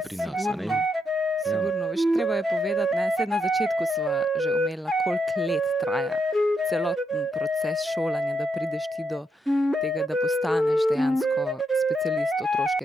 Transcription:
0.19 0.24 E5 medium
0.33 0.44 F#5 medium
0.44 0.50 G#5 medium
0.69 0.93 F#5 medium
0.94 0.99 E5 medium
1.06 1.42 D#5 medium
1.44 1.93 C#5 medium
1.95 2.21 E4 medium
2.19 2.43 C#5 medium
2.43 2.59 E5 medium
2.57 2.70 D#5 medium
2.69 2.94 C#5 medium
2.92 3.17 E5 medium
3.17 3.23 F#5 medium
3.30 3.41 G#5 medium
3.41 3.68 F#5 medium
3.66 3.91 E5 medium
3.90 4.03 D#5 medium
4.03 4.41 C#5 medium
4.03 4.08 D#5 medium
4.39 4.66 B4 medium
4.87 4.93 G#5 medium
4.92 5.12 F#5 medium
5.10 5.37 E5 medium
5.36 5.47 D#5 medium
5.48 5.86 C#5 medium
5.85 6.09 B4 medium
6.10 6.33 D#5 medium
6.34 6.57 G#4 medium
6.58 6.85 D#5 medium
6.84 6.96 C#5 medium
6.97 7.02 B4 medium
7.09 7.32 C#5 medium
7.33 7.84 D#5 medium
7.86 9.16 E5 medium
9.46 9.75 C#4 medium
9.73 9.98 D#5 medium
9.98 10.04 C#5 medium
10.11 10.47 B4 medium
10.47 10.95 A4 medium
10.96 11.23 C4 medium
11.21 11.45 C5 medium
11.46 11.51 D#5 medium
11.59 11.64 C#5 medium
11.69 11.96 C5 medium
11.95 12.19 D#5 medium
12.17 12.33 E5 medium
12.32 12.42 F#5 medium
12.43 12.68 G#5 medium
12.66 12.79 F#5 medium

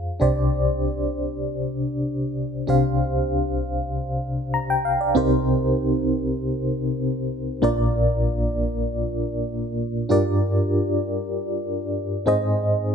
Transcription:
0.20 2.64 C2 medium
0.20 2.64 C3 medium
0.20 2.64 D4 medium
0.20 2.64 G4 medium
0.20 2.65 C5 medium
0.20 2.65 D5 medium
2.67 5.12 C2 medium
2.67 5.12 C3 medium
2.67 4.80 D4 medium
2.67 4.81 G4 medium
2.67 4.81 C5 medium
2.67 4.21 F5 medium
4.54 4.69 A#5 medium
4.70 4.84 G5 medium
4.85 5.00 F5 medium
5.01 5.30 D5 medium
5.15 7.59 C2 medium
5.15 7.59 C3 medium
5.15 7.59 C4 medium
5.15 7.59 D#4 medium
5.15 7.59 G4 medium
5.15 7.60 A#4 medium
5.15 7.60 C5 medium
7.62 10.07 A#1 medium
7.62 10.07 A#2 medium
7.62 10.06 A#3 medium
7.62 10.06 D4 medium
7.62 10.07 F4 medium
7.62 10.07 A#4 medium
7.62 10.07 D5 medium
10.09 12.23 G2 medium
10.09 12.22 D4 medium
10.09 12.23 F4 medium
10.09 12.23 G4 medium
10.09 12.23 A#4 medium
10.09 12.23 D5 medium
12.26 12.94 G#2 medium
12.26 12.94 C4 medium
12.26 12.94 D#4 medium
12.26 12.94 G#4 medium
12.26 12.94 C5 medium
12.26 12.94 D#5 medium

